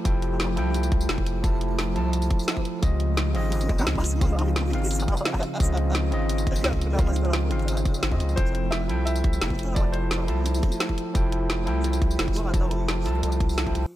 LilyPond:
<<
  \new Staff \with { instrumentName = "Grand piano" } { \time 4/4 \key f \major \tempo 4 = 173 r1 | r1 | r1 | r1 |
r1 | r1 | c''4 e''4 e''2 | d''8 c''2. r8 |
r1 | r1 | }
  \new Staff \with { instrumentName = "Tine electric piano" } { \time 4/4 \key f \major <f e' a' g''>4. <f e' a' g''>2~ <f e' a' g''>8 | <f e' a' a''>4. <f e' a' a''>2~ <f e' a' a''>8 | <des c' f' ees''>4. <des c' f' ees''>2~ <des c' f' ees''>8 | <des c' f' f''>4. <des c' f' f''>2~ <des c' f' f''>8 |
<des c' f' ees''>4. <des c' f' ees''>2~ <des c' f' ees''>8 | <des c' f' f''>4. <des c' f' f''>4.~ <des c' f' f''>16 <des c' f' ees''>8. | <f e' a' g''>4. <f e' a' g''>2~ <f e' a' g''>8 | <f e' a' a''>4. <f e' a' a''>2~ <f e' a' a''>8 |
<f e' a' g''>4. <f e' a' g''>2~ <f e' a' g''>8 | <f e' a' a''>4. <f e' a' a''>4.~ <f e' a' a''>16 <f e' a' g''>8. | }
  \new Staff \with { instrumentName = "Ambient pad" } { \time 4/4 \key f \major <f a g'>1~ | <f a g'>1 | <c' ees'>1~ | <c' ees'>1~ |
<c' ees'>1~ | <c' ees'>1 | <a e' g'>1~ | <a e' g'>1~ |
<a e' g'>1~ | <a e' g'>1 | }
  \new Staff \with { instrumentName = "Sub bass" } { \clef bass \time 4/4 \key f \major f,,4. c,4 c,8 f,,4 | f,,4. c,4 r4. | des,4. aes,,4 aes,,8 des,4 | des,4. aes,,4 r4. |
des,4. aes,,4 aes,,8 des,4 | des,4. aes,,4 r8 aes,,16 f,16 des,8 | f,,4. c,4 c,8 f,,4 | f,,4. c,4 r4. |
f,,4. c,4 c,8 f,,4 | f,,4. c,8 c,4. c,8 | }
  \new DrumStaff \with { instrumentName = "Drums" } \drummode { \time 4/4 <hh bd tamb>8 hh8 <hh sn tamb>8 hh8 <hh tamb>16 <hh tamb>16 <hh bd>16 tamb16 <hh sn tamb>16 <hh bd>16 <hh tamb>8 | <hh bd tamb>8 hh8 <hh sn tamb>8 hh8 <hh tamb>16 <hh tamb>16 <hh bd>16 tamb16 <hh sn tamb>16 <hh bd>16 <hh tamb>8 | <hh bd tamb>8 hh8 <hh sn tamb>8 hh8 <hh tamb>16 <hh tamb>16 <hh bd>16 tamb16 <hh sn tamb>16 <hh bd>16 <hh tamb>8 | <hh bd tamb>8 hh8 <hh sn tamb>8 hh8 <hh tamb>16 <hh tamb>16 <hh bd>16 tamb16 <hh sn tamb>16 <hh bd>16 <hh tamb>8 |
<hh bd tamb>8 hh8 <hh sn tamb>8 hh8 <hh tamb>16 <hh tamb>16 <hh bd>16 tamb16 <hh sn tamb>16 <hh bd>16 <hh tamb>8 | <hh bd tamb>8 <hh tamb>16 hh16 <hh sn tamb>8 hh16 hh16 <hh tamb>16 <hh tamb>16 <hh bd tamb>16 tamb16 <hh sn tamb>16 <hh bd>16 <hh tamb>16 tamb16 | <hh bd tamb>8 hh8 <hh sn tamb>8 hh8 <hh tamb>16 <hh tamb>16 <hh bd>16 tamb16 <hh sn tamb>16 <hh bd>16 <hh tamb>8 | <hh bd tamb>8 hh8 <hh sn tamb>8 hh8 <hh tamb>16 <hh tamb>16 <hh bd>16 tamb16 <hh sn tamb>16 <hh bd>16 <hh tamb>8 |
<hh bd tamb>8 hh8 <hh sn tamb>8 hh8 <hh tamb>16 <hh tamb>16 <hh bd>16 tamb16 <hh sn tamb>16 <hh bd>16 <hh tamb>8 | <hh bd tamb>8 hh8 <hh sn tamb>8 hh8 <hh tamb>16 <hh tamb>16 <hh bd>16 tamb16 <hh sn tamb>16 <hh bd>16 <hh tamb>8 | }
>>